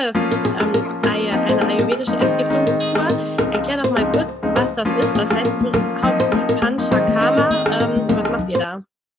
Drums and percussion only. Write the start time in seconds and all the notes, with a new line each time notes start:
0.60 cross-stick
1.03 cross-stick
1.61 cross-stick
1.92 cross-stick
2.95 cross-stick
3.38 cross-stick
3.55 cross-stick
3.97 cross-stick
4.56 cross-stick
5.15 high conga
5.30 cross-stick
5.61 high conga
5.74 cross-stick, high conga, low conga
6.03 low conga
6.32 cross-stick, high conga
6.62 cross-stick, high conga
6.91 low conga
7.08 high conga
7.50 high conga
7.66 cross-stick
7.96 high conga
8.09 high conga, low conga
8.25 cross-stick
8.39 low conga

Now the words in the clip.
Das ist ähm, eine ayurvedische Entgiftungskur. Erklär doch mal kurz, was das ist. Was heißt überhaupt Panchakarma? Ähm, was macht ihr da?